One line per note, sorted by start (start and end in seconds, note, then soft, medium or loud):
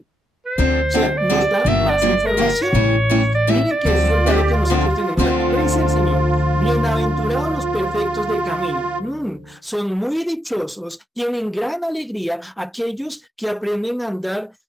0.46 1.19 C5 medium
0.58 1.44 D2 medium
0.58 0.79 D3 medium
0.58 0.79 F3 medium
0.58 0.79 C4 medium
0.58 0.79 D4 medium
0.58 0.79 A4 medium
0.94 1.05 D3 medium
0.94 1.05 F3 medium
0.94 1.05 C4 medium
0.94 1.05 D4 medium
0.94 1.05 A4 medium
1.18 1.70 D5 medium
1.30 1.41 D3 medium
1.30 1.41 F3 medium
1.30 1.41 C4 medium
1.30 1.41 D4 medium
1.30 1.41 A4 medium
1.65 2.51 G1 medium
1.65 1.86 D3 medium
1.65 1.87 F3 medium
1.65 1.86 A#3 medium
1.65 1.87 D4 medium
1.65 1.87 G4 medium
1.65 1.91 E5 loud
1.89 2.28 D5 loud
2.02 2.12 D3 medium
2.02 2.13 F3 medium
2.02 2.13 A#3 medium
2.02 2.13 D4 medium
2.02 2.13 G4 medium
2.26 2.64 A#4 medium
2.37 2.48 D3 medium
2.37 2.49 F3 medium
2.37 2.48 A#3 medium
2.37 2.49 D4 medium
2.37 2.49 G4 medium
2.62 3.33 C#5 medium
2.72 3.62 A1 medium
2.72 2.95 C#3 medium
2.72 2.95 E3 medium
2.72 2.94 G3 medium
2.72 2.95 A3 medium
2.72 2.95 C#4 medium
2.72 2.95 E4 medium
2.72 2.95 G4 medium
2.72 2.95 A4 medium
3.10 3.21 C#3 medium
3.10 3.21 E3 medium
3.10 3.21 G3 medium
3.10 3.21 A3 medium
3.10 3.21 C#4 medium
3.10 3.21 E4 medium
3.10 3.21 G4 medium
3.10 3.21 A4 medium
3.35 3.51 D5 medium
3.47 3.58 C#3 medium
3.47 3.59 E3 medium
3.47 3.58 G3 medium
3.47 3.59 A3 medium
3.47 3.59 C#4 medium
3.47 3.59 E4 medium
3.47 3.59 G4 medium
3.47 3.59 A4 medium
3.47 3.73 E5 medium
3.71 4.71 D5 medium
3.85 4.91 D2 medium
3.85 4.09 D3 medium
3.85 4.09 F3 medium
3.85 4.09 C4 medium
3.85 4.09 D4 medium
3.85 4.09 A4 medium
4.10 4.27 F4 medium
4.26 4.39 D3 medium
4.26 4.39 F3 medium
4.26 4.39 C4 medium
4.26 4.40 D4 medium
4.26 4.53 G4 medium
4.26 4.40 A4 medium
4.51 5.14 F4 medium
4.70 4.84 D3 medium
4.70 4.84 F3 medium
4.70 4.84 C4 medium
4.70 4.84 D4 medium
4.70 4.85 A4 medium
5.17 9.48 D2 medium
5.17 9.54 D3 medium
5.17 9.54 F3 medium
5.17 9.55 C4 medium
5.17 9.56 D4 medium
5.17 8.98 F4 medium
5.21 9.56 A4 medium